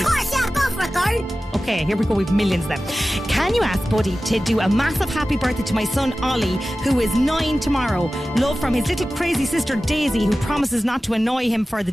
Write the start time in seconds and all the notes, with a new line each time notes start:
Already playing: A3 C4 F4 A4 C5 C6
0.08 F1 F5, kick, closed hi-hat, riser
0.20 closed hi-hat
0.32 F1 A3 C4 F4 A4, closed hi-hat
0.44 F1, closed hi-hat
0.56 F1, kick, snare, closed hi-hat
0.69 A3 C4 F4 A4, closed hi-hat
0.81 F1, closed hi-hat
0.93 closed hi-hat
1.05 C2, kick, closed hi-hat
1.17 A3 C4 F4 A4, closed hi-hat
1.30 F1, closed hi-hat
1.42 closed hi-hat
1.54 F1 A3 C4 F4 A4, kick, snare, closed hi-hat
1.66 closed hi-hat
1.78 F1, closed hi-hat
1.91 G2 A3 D4 G4 A4, closed hi-hat
2.03 G1 D5 G5 D6, kick, closed hi-hat
2.15 kick, closed hi-hat
2.27 G1 G2 A3 D4 G4 A4, closed hi-hat
2.40 G1, closed hi-hat
2.52 G1, kick, snare, closed hi-hat
2.64 G2 A3 D4 G4 A4, closed hi-hat
2.76 G1, closed hi-hat
2.88 closed hi-hat
3.00 G1, kick, closed hi-hat
3.13 G2 A3 D4 G4 A4, closed hi-hat
3.25 G1, closed hi-hat
3.37 G2 A3 D4 G4 A4, closed hi-hat
3.49 G1 G2 A3 D4 G4 C5, kick, snare, closed hi-hat, high tom
3.61 closed hi-hat, high tom
3.74 G1, closed hi-hat
3.86 closed hi-hat, mid tom
3.98 A1 A4 C5 E5 C6, kick, closed hi-hat, crash, impact
4.10 closed hi-hat
4.22 A1 A2 A3 C4 E4 A4, closed hi-hat
4.35 A1, closed hi-hat
4.47 A1, kick, snare, clap, closed hi-hat
4.59 A2 A3 C4 E4 A4
4.71 A1, closed hi-hat
4.84 closed hi-hat
4.96 E2, kick, clap, closed hi-hat
5.08 A2 A3 C4 E4 A4
5.20 A1, closed hi-hat
5.32 closed hi-hat
5.44 A1 A2 A3 C4 E4 A4, kick, snare, clap, closed hi-hat
5.69 A1, closed hi-hat
5.81 A2 A3 C4 E4 A4, closed hi-hat
5.93 A1, kick, closed hi-hat
6.06 closed hi-hat
6.18 A1 A2 A3 C4 E4 A4, closed hi-hat
6.30 A1, closed hi-hat
6.42 A1, kick, snare, clap, closed hi-hat
6.54 A2 A3 C4 E4 A4
6.67 A1, closed hi-hat
6.79 closed hi-hat
6.91 A1, kick, clap, closed hi-hat
7.03 A2 A3 C4 E4 A4
7.15 A1, closed hi-hat
7.28 closed hi-hat
7.40 A1 A2 A3 C4 E4 A4, kick, snare, clap, closed hi-hat
7.64 A1, closed hi-hat
7.76 D3 C4 D4 F4 A4, closed hi-hat
7.88 D2 D5 F5, kick, closed hi-hat
8.01 closed hi-hat
8.13 D2 D3 C4 D4 F4 A4, closed hi-hat
8.25 D2, closed hi-hat
8.37 D2, kick, snare, clap, closed hi-hat
8.49 D3 C4 D4 F4 A4
8.62 D2, closed hi-hat
8.74 closed hi-hat
8.86 A1, kick, clap, closed hi-hat
8.98 D3 C4 D4 F4 A4
9.10 D2, closed hi-hat
9.23 closed hi-hat
9.35 D2 D3 C4 D4 F4 A4, kick, snare, clap, closed hi-hat
9.59 D2, closed hi-hat
9.71 E3 B3 E4 G4 B4, closed hi-hat
9.84 E1 G4 B4 E5 B5, kick, closed hi-hat
9.96 closed hi-hat
10.08 E1 E3 B3 E4 G4 B4, closed hi-hat
10.20 E1, closed hi-hat
10.32 E1, kick, snare, clap, closed hi-hat
10.45 E3 B3 E4 G4 B4
10.56 E1, closed hi-hat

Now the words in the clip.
Of course, yeah, girl. Okay, here we go. We've millions of them. Can you ask Buddy to do a massive happy birthday to my son Ollie, who is nine tomorrow? Love from his little crazy sister Daisy, who promises not to annoy him for the